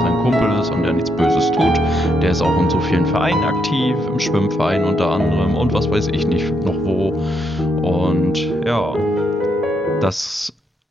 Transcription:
Already playing: A#1 A#2 E3 C#4 G#4 A#5 C#6 D#6
0.32 E3 C#4 G#4 E5
0.78 E3 C#4 G#4
1.19 E3 C#4 G#4 F#5
1.57 G#5
1.61 D#1 D#2 G5
2.04 D#3 C#4 A#4
2.45 D#3 C#4 A#4 A#5
2.90 D#3 C#4 A#4
3.32 G#2 B5
3.79 D#3 B3 G#4
4.26 D#3 B3 G#4
4.71 D#3 B3 G#4 E5
5.17 D#2 D#5
5.22 D#1
5.71 D#3 A#3 G#4
6.18 D#3 A#3 G#4
6.66 D#3 A#3 G#4
7.12 D#2
7.58 D#3 A#3 G4
8.03 D#3 A#3 G4
8.50 D#3 A#3 G4
8.94 G#2 G#4
9.17 A#4
9.40 G#3 B4
9.63 C#5
9.85 D#3 B3 G#4 B4

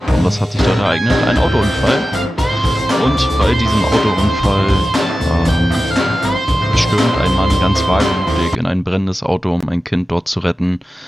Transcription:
0.06 C2 D#3 G#3 C4 D#4 A#4, kick, open hi-hat
0.20 G#3 C4, muted overdriven electric guitar stroke
0.56 A#1 D#3 G#3 C4 D#4 A#4, kick, snare, crash
0.86 G#5
1.08 A#1 D#3 G#3 C4 D#4 A#4, kick, snare, crash
1.35 D2 D3 F3 C4 D4 E4 F4 A4 G5, kick, closed hi-hat
1.60 E3 F3 C4 G5, muted overdriven electric guitar stroke, open hi-hat
1.74 C2 F3 C4 E4 A4
1.87 D3, snare, clap, closed hi-hat
2.00 muted overdriven electric guitar stroke, muted fingered electric bass stroke
2.12 G1 E3 F3 C4 E4 A4 F5, closed hi-hat
2.25 F3 C4, muted overdriven electric guitar stroke
2.38 D3 C5, muted overdriven electric guitar stroke, kick, closed hi-hat
2.52 E3 F3 C4, muted overdriven electric guitar stroke, muted fingered electric bass stroke
2.63 A1 F3 C4 E4 A4, kick, open hi-hat
2.77 F3 C4 E4 A4, closed hi-hat
2.90 D5, muted overdriven electric guitar stroke, snare, clap, closed hi-hat
3.03 C2 E3 F3 C4, muted overdriven electric guitar stroke
3.15 C2 F3 C4 E4 A4, closed hi-hat
3.29 C#2 D3 F3 C4 E4 A4, closed hi-hat
3.39 D2 D3 F3 C4 E4 A4 C5, kick, closed hi-hat
3.65 E3 F3 C4, muted overdriven electric guitar stroke, open hi-hat
3.80 D2 F3 C4 E4 A4
3.92 D3, snare, clap, closed hi-hat
4.06 muted fingered electric bass stroke, muted overdriven electric guitar stroke
4.17 D#2 E3 F3 C4 E4 A4, closed hi-hat
4.32 F3 C4, muted overdriven electric guitar stroke
4.43 D3, kick, closed hi-hat
4.57 E3 F3 C4, muted fingered electric bass stroke, muted overdriven electric guitar stroke
4.68 D2 F3 C4 E4 A4, kick, open hi-hat
4.83 muted overdriven electric guitar stroke, closed hi-hat
4.94 A5, muted overdriven electric guitar stroke, snare, clap, closed hi-hat
5.08 E3 F3 C4, muted overdriven electric guitar stroke
5.18 D#2 F3 C4 E4 A4, closed hi-hat
5.33 C#2 D3 F3 C4 E4 A4
5.45 D2 D3 F3 C4 E4 A4, kick, closed hi-hat
5.49 G5
5.70 E3 F3 C4, muted overdriven electric guitar stroke, open hi-hat
5.75 G5
5.84 C2 F3 C4 E4 A4
5.91 F5
5.96 D3, snare, clap, closed hi-hat
6.10 muted overdriven electric guitar stroke, muted fingered electric bass stroke
6.20 G1 E3 F3 C4 E4 A4, closed hi-hat
6.25 C5
6.34 F3 C4, muted overdriven electric guitar stroke
6.48 D3, kick, closed hi-hat
6.61 E3 F3 C4, muted overdriven electric guitar stroke, muted fingered electric bass stroke
6.72 A1 F3 C4 E4 A4, kick, open hi-hat
6.87 muted overdriven electric guitar stroke, closed hi-hat
6.97 muted overdriven electric guitar stroke, snare, clap, closed hi-hat
7.12 C2 E3 F3 C4, muted overdriven electric guitar stroke
7.23 C2 F3 C4 E4 A4, closed hi-hat
7.35 D3 F3 C4 E4 A4
7.40 C#2
7.48 D2 D3 F3 C4 E4 A4, kick, closed hi-hat
7.73 E3 F3 C4, muted overdriven electric guitar stroke, closed hi-hat
7.88 D2 F3 C4 E4 A4
8.01 D3, snare, clap, closed hi-hat
8.15 muted overdriven electric guitar stroke, muted fingered electric bass stroke
8.26 D#2 E3 F3 C4 E4 A4, open hi-hat
8.41 F3 C4, muted overdriven electric guitar stroke

